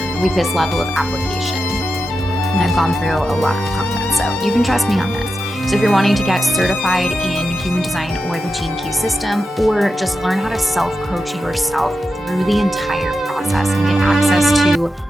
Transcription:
0.00 0.85 F#2 medium
0.00 0.15 C4 medium
0.00 0.16 A4 medium
0.00 0.39 C6 loud
0.14 0.42 D4 medium
0.14 0.44 F#4 medium
0.41 0.70 C4 soft
0.41 0.71 A4 medium
0.41 0.98 D6 medium
0.69 0.97 D4 soft
0.69 0.97 F#4 soft
0.96 1.97 F#2 medium
0.96 1.27 C4 medium
0.96 1.27 A4 medium
0.96 2.11 C6 loud
1.26 1.55 D4 medium
1.26 1.55 F#4 medium
1.53 1.83 C4 medium
1.53 1.83 A4 medium
1.81 2.09 D4 medium
1.81 2.08 F#4 medium
2.09 3.09 F#2 medium
2.09 2.39 C4 medium
2.09 2.38 A4 medium
2.09 3.25 A5 loud
2.37 2.67 D4 medium
2.37 2.67 F#4 medium
2.65 2.96 C4 medium
2.65 2.95 A4 medium
2.93 3.23 D4 medium
2.93 3.21 F#4 medium
3.22 4.26 G2 medium
3.22 3.53 A#3 medium
3.22 3.52 A#4 medium
3.22 4.96 A#5 loud
3.51 3.83 D4 medium
3.51 3.81 G4 medium
3.80 4.12 A#3 medium
3.80 4.11 A#4 medium
4.09 4.38 D4 medium
4.09 4.38 G4 medium
4.38 5.42 G2 medium
4.38 4.69 A#3 medium
4.38 4.69 A#4 medium
4.67 4.98 D4 medium
4.67 4.98 G4 medium
4.96 5.27 A#3 medium
4.96 5.27 A#4 medium
4.96 5.57 D6 medium
5.25 5.54 D4 soft
5.25 5.54 G4 soft
5.54 6.62 C3 medium
5.54 5.86 C4 medium
5.54 5.87 C5 medium
5.54 8.09 D#6 loud
5.84 6.16 D#4 medium
5.84 6.16 D#5 medium
6.14 6.46 C4 soft
6.14 6.47 C5 soft
6.45 6.76 D#4 soft
6.45 6.76 D#5 soft
6.76 7.94 C3 medium
6.76 7.10 C4 soft
6.76 7.11 C5 medium
7.09 7.43 D#4 soft
7.09 7.43 D#5 soft
7.41 7.76 C4 soft
7.41 7.78 C5 soft
7.75 8.09 D#4 soft
7.75 8.10 D#5 soft
8.09 9.31 D3 medium
8.09 8.45 F#4 soft
8.09 8.46 A4 soft
8.09 9.48 G5 medium
8.43 8.80 D4 soft
8.43 8.80 F#4 soft
8.78 9.14 F#4 soft
8.78 9.14 A4 soft
9.13 9.46 D4 soft
9.13 9.46 F#4 soft
9.46 10.64 D3 medium
9.46 11.47 A4 medium
9.46 9.82 A4 soft
9.46 12.11 F#5 medium
9.80 10.16 F#4 soft
10.14 10.49 A4 soft
10.48 10.80 F#4 soft
10.79 11.95 D3 medium
10.79 11.15 A4 soft
11.13 11.48 F#4 soft
11.46 11.79 A4 soft
11.46 12.13 A#4 soft
11.78 12.11 F#4 soft
12.11 13.27 D3 medium
12.11 12.47 A4 soft
12.11 13.41 C5 medium
12.45 12.79 F#4 soft
12.77 13.13 A4 soft
13.11 13.42 F#4 soft
13.41 14.47 G2 medium
13.41 14.76 D4 loud
13.41 14.76 D5 loud
14.01 14.76 D5 medium
14.62 14.76 G2 medium

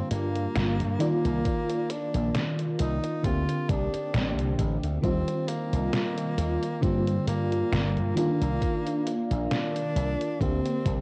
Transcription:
0.00 0.91 D3 medium
0.00 0.92 G3 medium
0.00 0.92 A#3 medium
0.00 0.10 C4 loud
0.00 0.99 D4 medium
0.00 0.93 F4 medium
0.00 0.99 G4 medium
0.00 4.99 A#4 medium
0.00 3.20 F5 medium
0.11 0.46 G2 loud
0.11 0.96 A#3 loud
0.11 closed hi-hat medium
0.35 closed hi-hat soft
0.55 0.81 G1 medium
0.55 snare loud
0.55 closed hi-hat medium
0.80 0.95 G2 medium
0.80 closed hi-hat soft
0.99 3.15 D#3 medium
0.99 3.22 D#3 medium
0.99 3.16 A#3 medium
0.99 1.92 A#3 loud
0.99 3.17 F4 loud
0.99 3.22 D5 medium
0.99 3.16 D5 medium
0.99 closed hi-hat medium
1.25 1.40 C2 medium
1.25 closed hi-hat soft
1.45 kick loud
1.45 closed hi-hat medium
1.70 closed hi-hat soft
1.90 2.55 D4 loud
1.90 closed hi-hat medium
2.14 2.30 A#1 medium
2.14 closed hi-hat soft
2.35 snare loud
2.35 closed hi-hat medium
2.59 closed hi-hat soft
2.79 2.98 C2 medium
2.79 3.27 D#4 loud
2.79 closed hi-hat medium
3.04 closed hi-hat soft
3.23 3.43 D2 medium
3.23 4.94 D3 medium
3.23 4.95 A#3 medium
3.23 4.95 C4 medium
3.23 5.01 D4 medium
3.23 3.71 F4 loud
3.23 4.96 G4 medium
3.23 6.79 C5 medium
3.23 8.13 G5 medium
3.23 kick loud
3.23 closed hi-hat medium
3.49 closed hi-hat soft
3.69 3.87 C2 loud
3.69 4.59 D4 loud
3.69 kick loud
3.69 closed hi-hat medium
3.94 muted slap bass stroke soft
3.94 closed hi-hat soft
4.14 4.32 A1 medium
4.14 snare loud
4.14 closed hi-hat medium
4.38 4.54 C2 loud
4.38 closed hi-hat soft
4.59 4.77 A1 medium
4.59 kick medium
4.59 closed hi-hat medium
4.83 4.98 D2 medium
4.83 closed hi-hat soft
5.02 5.22 D#2 medium
5.02 6.74 D#3 medium
5.02 6.74 G3 medium
5.02 5.49 C4 loud
5.02 6.75 C4 medium
5.02 8.14 F4 medium
5.02 6.75 F4 medium
5.02 6.81 D#5 medium
5.02 kick loud
5.02 closed hi-hat medium
5.28 closed hi-hat soft
5.48 6.84 A#3 loud
5.48 closed hi-hat medium
5.73 5.88 C2 medium
5.73 closed hi-hat soft
5.93 snare loud
5.93 closed hi-hat medium
6.18 closed hi-hat soft
6.38 6.56 D#2 medium
6.38 closed hi-hat loud
6.63 closed hi-hat soft
6.81 7.17 G2 medium
6.81 8.08 D3 medium
6.81 8.08 G3 medium
6.81 8.09 A#3 medium
6.81 7.27 C4 loud
6.81 8.09 F4 medium
6.81 8.15 A#4 medium
6.81 8.16 D5 medium
6.81 kick loud
6.81 closed hi-hat medium
7.07 closed hi-hat soft
7.27 7.62 G2 loud
7.27 8.13 A#3 loud
7.27 closed hi-hat medium
7.52 closed hi-hat soft
7.72 7.98 G1 medium
7.72 snare loud
7.72 closed hi-hat medium
7.97 8.12 G2 medium
7.97 closed hi-hat soft
8.15 10.32 D#3 medium
8.15 10.38 D#3 medium
8.15 10.32 A#3 medium
8.15 9.22 A#3 loud
8.15 10.33 D4 medium
8.15 10.33 F4 loud
8.15 11.02 A#4 medium
8.15 10.38 D5 medium
8.15 10.38 F5 medium
8.15 closed hi-hat medium
8.41 8.57 C2 loud
8.41 closed hi-hat soft
8.62 kick loud
8.62 closed hi-hat medium
8.87 closed hi-hat soft
9.07 closed hi-hat medium
9.31 9.46 A#1 medium
9.31 closed hi-hat soft
9.51 10.42 D4 loud
9.51 snare loud
9.51 closed hi-hat medium
9.76 closed hi-hat soft
9.96 10.14 C2 medium
9.96 closed hi-hat medium
10.21 closed hi-hat soft
10.39 10.59 D2 medium
10.39 11.02 D3 medium
10.39 11.02 A#3 medium
10.39 11.02 C4 loud
10.39 11.02 C4 medium
10.39 11.02 D4 medium
10.39 11.02 G4 medium
10.39 11.02 C5 medium
10.39 11.02 G5 medium
10.39 kick loud
10.39 closed hi-hat medium
10.65 closed hi-hat soft
10.85 11.02 C2 loud
10.85 kick loud
10.85 closed hi-hat medium

